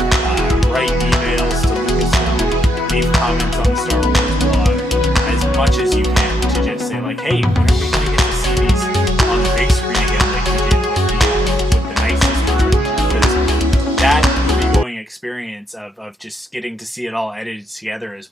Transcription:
Already playing: E3 B3 F#4 G#4
0.00 E1
0.12 E5, kick, clap, closed hi-hat
0.25 B1 E5, closed hi-hat
0.37 E1 E4 G#4, closed hi-hat
0.50 E1 E4, kick, closed hi-hat
0.62 E4 B4, kick, closed hi-hat
0.75 E4, closed hi-hat
0.88 E1 E3, closed hi-hat
1.00 E1 F#4, closed hi-hat
1.13 E5, kick, clap, closed hi-hat
1.26 E1 E4, closed hi-hat
1.38 E1 E4, closed hi-hat
1.51 E1 E4, closed hi-hat
1.63 E4 F#4, kick, closed hi-hat
1.76 B4, closed hi-hat
1.88 E1 F#4 G#4, closed hi-hat
2.01 E1 E4, closed hi-hat
2.14 E5, kick, clap, closed hi-hat
2.26 B1 E5, closed hi-hat
2.39 E1 E4 G#4, closed hi-hat
2.52 E1 E4, closed hi-hat
2.64 E4 B4, kick, closed hi-hat
2.77 E4, closed hi-hat
2.89 E1 E3, closed hi-hat
3.02 E1 F#4, closed hi-hat
3.14 E5, kick, clap, closed hi-hat
3.27 E1 E4, closed hi-hat
3.40 E1 E4, closed hi-hat
3.53 E1 E4, closed hi-hat
3.65 D#3 B3 C#4 B4, kick, closed hi-hat
3.78 F#4, closed hi-hat
3.90 B1 D#4 B4, closed hi-hat
4.03 B1 B3, closed hi-hat
4.15 B4, kick, clap, closed hi-hat
4.28 A1 B4, closed hi-hat
4.41 B1 B3 C#5, closed hi-hat
4.53 B1 B3, kick, closed hi-hat
4.66 B3 B4, kick, closed hi-hat
4.79 B3, closed hi-hat
4.91 B1 B2 B4, closed hi-hat
5.04 B1 C#4, closed hi-hat
5.16 B4, kick, clap, closed hi-hat
5.29 B1 B3, closed hi-hat
5.41 B1 B3 C#5, closed hi-hat
5.54 B1 B3, closed hi-hat
5.67 A3 B3 F#4, kick, closed hi-hat
5.79 F#4, closed hi-hat
5.92 B1 D#4 F#4, closed hi-hat
6.04 B1 B3, closed hi-hat
6.17 B4, kick, clap, closed hi-hat
6.30 A1 B4, closed hi-hat
6.42 B1 B3 C#4, closed hi-hat
6.55 B1 B3, closed hi-hat
6.68 B3
6.80 B3
6.93 B2
7.06 C#4
7.18 B4
7.31 B3, high tom
7.43 B3, mid tom
7.56 B3, mid tom
7.68 F#3 F#4 G#4 C#5, kick, closed hi-hat, crash
7.81 F#4
7.94 F#1 F#4, clap, open hi-hat
8.06 F#1 F#4, closed hi-hat
8.19 F#4, kick, clap, closed hi-hat
8.31 E1 F#4, closed hi-hat
8.44 F#1 F#4 C#5, open hi-hat
8.57 F#1 G#4, kick, closed hi-hat
8.69 F#3 G#4, kick, closed hi-hat
8.82 F#4, closed hi-hat
8.94 F#2 G#4, open hi-hat
9.07 E1 F#4, closed hi-hat
9.20 E4 F#4, kick, clap, closed hi-hat
9.33 F#1 F#4
9.45 F#1 C#5, open hi-hat
9.58 F#1 F#4, closed hi-hat
9.70 F#4, kick, closed hi-hat
9.83 F#4
9.95 F#1 F#4, clap, open hi-hat
10.08 F#1 F#4, closed hi-hat
10.21 F#4, kick, clap, closed hi-hat
10.33 E1 F#4, closed hi-hat
10.46 F#1 F#4 C#5, open hi-hat
10.58 F#1 G#4, closed hi-hat
10.71 F#3 G#4, kick, closed hi-hat
10.84 F#4, closed hi-hat
10.96 F#2 F#4 G#4, open hi-hat
11.09 E1 F#4, closed hi-hat
11.21 E4 G#4, kick, clap, closed hi-hat
11.34 F#1 F#4
11.47 F#1 C#5, open hi-hat
11.59 F#1 F#4, closed hi-hat
11.72 B3 C#4 E4, kick, closed hi-hat
11.85 C#4
11.97 C#2 C#4, clap, open hi-hat
12.09 C#2 C#4, closed hi-hat
12.22 C#4, kick, clap, closed hi-hat
12.35 B1 C#4, closed hi-hat
12.47 C#2 F#4 G#4, open hi-hat
12.59 C#2 E4, kick, closed hi-hat
12.72 C#3 G#4, kick, closed hi-hat
12.85 C#4, closed hi-hat
12.98 G#1 D#4 G#4, open hi-hat
13.10 B1 C#4, closed hi-hat
13.23 B3 F#4, kick, clap, closed hi-hat
13.36 C#2 C#4
13.48 C#2 G#4, open hi-hat
13.61 C#2 C#4, closed hi-hat
13.73 C#4, kick, closed hi-hat
13.86 C#4
13.99 C#2 C#4, clap, open hi-hat
14.11 C#2 C#4, closed hi-hat
14.24 C#4, kick, clap, closed hi-hat
14.36 B1 C#4, closed hi-hat
14.49 C#2 F#4 G#4, open hi-hat
14.62 C#2 E4, closed hi-hat
14.74 C#3 G#4, kick, closed hi-hat

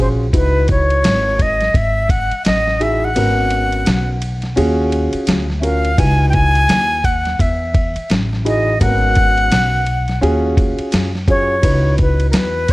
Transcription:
Already playing: A#1 C#4 F4
0.00 F#4 G#4 C5
0.33 C#2 D#4 E4 F#4 B4, kick, ride
0.68 C#5, kick, ride
0.90 ride
1.04 G#1, snare, hi-hat pedal, ride
1.39 D#5, kick, ride
1.61 snare, ride
1.74 G#1 E5, kick, ride
2.09 F#5, kick, ride
2.31 muted upright bass stroke, ride
2.45 A1 D#5, snare, hi-hat pedal, ride
2.67 snare
2.80 D#4 E4 F#4 G#4 E5, ride
3.04 F#5
3.15 G#1 B3 C#4 F#4 A#4, ride
3.50 ride
3.72 ride
3.86 B1, snare, hi-hat pedal, ride
4.22 ride
4.42 snare, ride
4.56 D#2 C#4 F4 F#4 G#4, ride
4.92 ride
5.13 muted upright bass stroke, ride
5.27 D2, snare, hi-hat pedal, ride
5.50 snare
5.60 C#4 F4 F#4 A#4 E5, ride
5.64 F5
5.85 ride
5.98 C#2 D#4 E4 F#4 B4 G#5, kick, ride
6.29 G5, ride
6.34 G#5, kick
6.55 ride
6.69 D#2, snare, hi-hat pedal, ride
7.04 F#5, kick, ride
7.25 snare, ride
7.39 E2 E5, kick, ride
7.74 kick, ride
7.96 muted upright bass stroke, ride
8.10 A1, snare, hi-hat pedal, ride
8.33 snare
8.45 D#4 E4 F#4 G#4 D#5, ride
8.80 G#1 A#3 C#4 F#4 A#4 F#5, kick, ride
8.87 B3
9.15 kick, ride
9.38 ride
9.52 B1, snare, hi-hat pedal, ride
9.87 ride
10.08 snare, ride
10.21 D#2 C#4 F4 F#4 G#4, ride
10.57 kick, ride
10.79 muted upright bass stroke, ride
10.92 F#2, snare, hi-hat pedal, ride
11.15 snare
11.28 C#4 F4 F#4 G#4 C#5, kick, ride
11.62 C#2 D#4 E4 F#4 B4, kick, ride
11.98 B4, kick, ride
12.20 ride
12.31 E2 A#4, snare, hi-hat pedal, ride
12.36 B4
12.68 kick, ride

